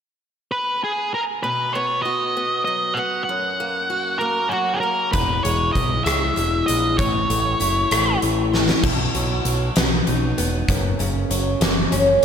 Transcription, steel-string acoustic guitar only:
1.44 B2
1.75 B3
2.05 F#4
2.37 B3
2.67 F#3
2.97 B3
3.29 F#2
3.60 A#3
3.90 F#4
4.21 A#3
4.52 F#3
4.83 A#3
5.14 E2
5.45 G#3
5.76 E4
6.06 G#3
6.36 E3
6.68 G#3
6.99 A2
7.30 A3
7.60 E4
7.91 A3
8.22 E3
8.53 A3
8.84 B2
9.15 F#3
9.46 F#3
9.78 B3
10.07 D#4
10.38 B3
10.69 F#2
10.99 C#3
11.31 F#3
11.61 A#3
11.92 C#4

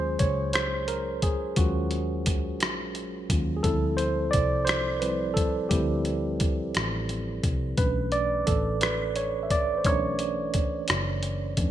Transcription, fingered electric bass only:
Already playing: D#2
0.21 C#2
1.57 D#2
2.62 A#1
3.31 D#2
3.65 D2
4.35 C2
5.72 D2
6.76 A1
7.44 C2
7.78 B1
8.49 A1
9.86 B1
10.90 F#1
11.58 F2

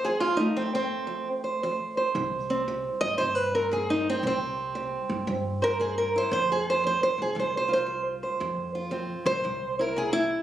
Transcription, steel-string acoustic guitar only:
0.05 F2 G#4
0.20 F4
0.37 A3 D#4
0.56 F2 C4
0.75 C4
1.07 F2
1.44 C5
1.63 F2 C5
1.97 C5
2.15 C3
2.50 C4
2.68 C3
3.01 D#5
3.18 C3 C5
3.35 B4
3.55 C4 A#4
3.71 C3 G#4
3.90 D#4
4.10 C4
4.23 C3 C4
4.75 C3
5.27 C3
5.62 A#4 C5
5.80 C3 G#4
5.98 A#4
6.16 E4 C5
6.33 F2 C5
6.52 G#4
6.70 C5
6.84 F2 C5
7.03 C5
7.22 G#4
7.35 F2
7.40 C5
7.57 C5
7.68 F4
7.73 C5
7.86 F2
8.23 C5
8.40 F2
8.75 F4
8.91 F2 C4
9.26 C5
9.44 C3
9.79 E4 A#4
9.96 C3 G#4
10.13 E4

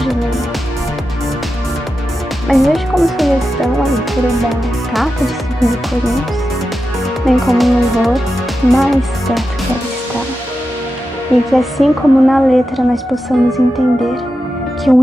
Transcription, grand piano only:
2.75 F#4
3.41 G#4
4.07 G#4
6.28 G#4
6.94 A#4
7.60 C#5
9.81 A#4
10.47 A#4
11.13 A#4
13.34 G#4
14.00 F4
14.66 D4

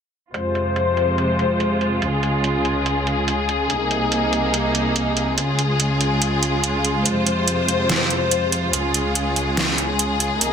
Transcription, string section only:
0.34 F2 C3 G#3 F4 C5
2.02 C#2 C#3 G#4
3.70 C2 C3 A#3 D#4
5.38 C#2 C#3 G#3 F4 G#4
7.05 F2 C3 C5
8.73 C#2 C#3 G#3 G#4
10.41 C2 C3 A#3 D#4

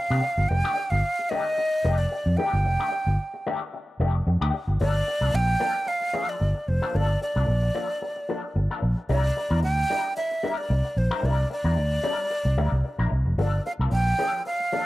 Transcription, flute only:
Already playing: F5
0.49 G5
0.90 F5
1.29 D#5
1.98 D5
2.37 G5
4.81 D5
5.35 G5
5.88 F5
6.29 D5
6.68 C5
6.96 D5
7.23 D5
9.10 D5
9.64 G5
10.17 E5
10.58 D5
10.98 C5
11.25 D5
11.52 D5
13.40 D5
13.66 F5
13.93 G5
14.46 F5

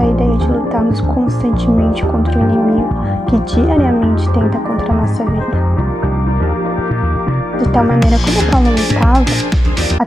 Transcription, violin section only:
0.02 D4 C5 G#5
1.77 F4 D5 G5
3.77 G#3 D#4
5.78 A#4 F5 D6
8.03 D4 C5 G#5
9.77 F4 D5 G5

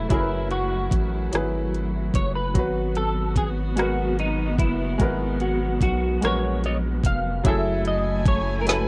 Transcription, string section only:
Already playing: F#3 A3 E4
0.10 F#4
2.55 F#3 B3
7.44 F#3 A3 E4 G#5

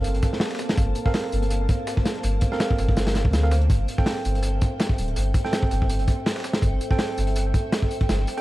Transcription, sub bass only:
Already playing: G1
0.78 G1
1.33 G1
2.24 G1
2.79 G1
3.25 D2
3.70 G1
4.25 G1
4.98 D1
5.16 G1
5.71 G1
6.62 G1
7.18 G1
8.09 G1

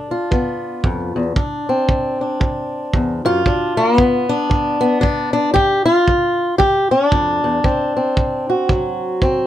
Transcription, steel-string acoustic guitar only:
Already playing: G2 D4 A4
0.11 F4
0.31 G2 B3
0.84 F2
1.16 E2
1.36 D2 D4
1.69 C4
1.89 D2
2.21 D4
2.40 D2
2.94 E2
3.25 F#2 F4
3.47 G2 D4
3.77 A#3
3.97 G2 B3
4.29 D4
4.50 G2
4.81 B3
5.01 G2 D4
5.33 D4
5.54 G2 G4
5.86 F4
6.09 G2
6.58 G2 G4
6.91 D4
7.13 F2
7.44 E2
7.64 D2 C4
7.97 C4
8.17 D2
8.50 F#4
8.69 D2 F#3
9.22 D2 C4

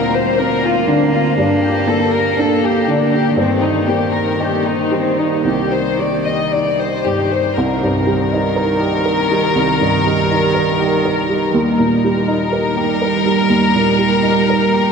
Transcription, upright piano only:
Already playing: D2 A#3
0.39 C4
0.88 D3
1.38 G2
1.87 A#3
2.39 D4
2.88 D3
3.36 G2
3.88 A#3
4.40 D#4
4.91 G3
5.44 C2
5.99 G3
6.53 D#4
7.06 G2
7.58 C2
7.83 G2
8.07 G3
8.33 D#4
8.56 A#4
8.80 G4
9.05 A#4
9.31 G3
9.55 C2
9.81 G2
10.05 G3
10.31 D#4
10.55 A#4
10.80 G4
11.05 A#4
11.29 G3
11.54 D#2
11.79 A#2
12.05 G3
12.28 D#4
12.53 A#4
12.77 G4
13.02 A#4
13.26 G3
13.50 D#2
13.75 A#2
13.99 G3
14.23 D#4
14.50 A#4
14.73 G4

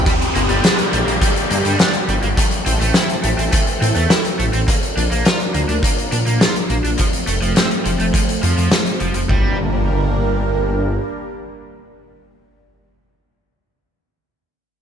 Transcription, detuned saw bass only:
0.35 G1
0.50 G1
0.93 A#1
1.07 A#1
1.51 G2
1.65 G2
2.08 G1
2.23 G1
2.66 A1
2.81 A1
3.24 A1
3.38 A1
3.81 A2
3.96 E2
4.39 A1
4.54 A1
4.97 A#1
5.11 A#1
5.55 D2
5.69 D2
6.12 A#2
6.27 A#2
6.70 A#1
6.84 A#1
7.28 F1
7.42 F1
7.85 F1
8.00 F1
8.43 F2
8.57 F2
9.01 F1
9.15 F1
9.29 G1

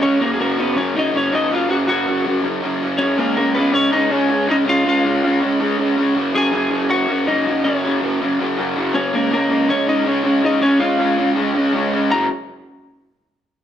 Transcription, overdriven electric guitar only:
0.02 C#3 G#3 C#4
0.21 F#2 C#3 F#3
0.39 F#2 C#3 F#3
0.58 F#2 C#3 F#3
0.76 F#2 C#3 F#3
0.95 F#2 C#3 F#3
1.14 F#2 C#3 F#3
1.32 F#2 C#3 F#3
1.51 F#2 C#3 F#3
1.69 F#2 C#3 F#3
1.88 F#2 C#3 F#3
2.07 F#2 C#3 F#3
2.24 F#2 C#3 F#3
2.44 F#2 C#3 F#3
2.61 F#2 C#3 F#3
2.82 F#2 C#3 F#3
3.00 F#2 C#3 F#3
3.17 C#3 G#3 C#4
3.36 C#3 G#3 C#4
3.56 C#3 G#3 C#4
3.72 C#3 G#3 C#4
3.92 C#3 G#3 C#4
4.10 C#3 G#3 C#4
4.29 C#3 G#3 C#4
4.48 C#3 G#3 C#4
4.65 C#3 G#3 C#4
4.85 C#3 G#3 C#4
5.04 C#3 G#3 C#4
5.23 C#3 G#3 C#4
5.41 C#3 G#3 C#4
5.60 C#3 G#3 C#4
5.77 C#3 G#3 C#4
5.97 C#3 G#3 C#4
6.15 F#2 C#3 F#3
6.34 F#2 C#3 F#3
6.52 F#2 C#3 F#3
6.70 F#2 C#3 F#3
6.89 F#2 C#3 F#3
7.08 F#2 C#3 F#3
7.28 F#2 C#3 F#3
7.47 F#2 C#3 F#3
7.65 F#2 C#3 F#3
7.84 F#2 C#3 F#3
8.02 F#2 C#3 F#3
8.21 F#2 C#3 F#3
8.40 F#2 C#3 F#3
8.57 F#2 C#3 F#3
8.76 F#2 C#3 F#3
8.94 F#2 C#3 F#3
9.13 C#3 G#3 C#4
9.31 C#3 G#3 C#4
9.50 C#3 G#3 C#4
9.69 C#3 G#3 C#4
9.87 C#3 G#3 C#4
10.05 C#3 G#3 C#4
10.24 C#3 G#3 C#4
10.42 C#3 G#3 C#4
10.61 C#3 G#3 C#4
10.79 C#3 G#3 C#4
10.98 C#3 G#3 C#4
11.17 C#3 G#3 C#4
11.36 C#3 G#3 C#4
11.54 C#3 G#3 C#4
11.74 C#3 G#3 C#4
11.92 C#3 G#3 C#4
12.10 F#2 C#3 F#3

